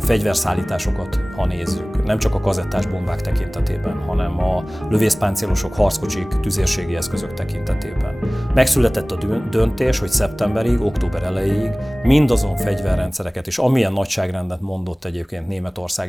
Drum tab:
HH |xxxxxxxo|xxxxxxxo|xxxxxxxo|xxxxxxxo|
SD |--o---o-|--o---o-|--o---o-|--o---o-|
BD |o--ooo-o|o---oo-o|o---oo-o|o---oo-o|

HH |xxxxxxxo|xxxxxxxo|
SD |--o---o-|--o---o-|
BD |o--ooo-o|o---oo-o|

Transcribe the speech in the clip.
fegyverszállításokat, ha nézzük, nem csak a kazettás bombák tekintetében, hanem a lövészpáncélosok, harckocsik, tüzérségi eszközök tekintetében. Megszületett a döntés, hogy szeptemberig, október elejéig mindazon fegyverrendszereket, és amilyen nagyságrendet mondott egyébként Németország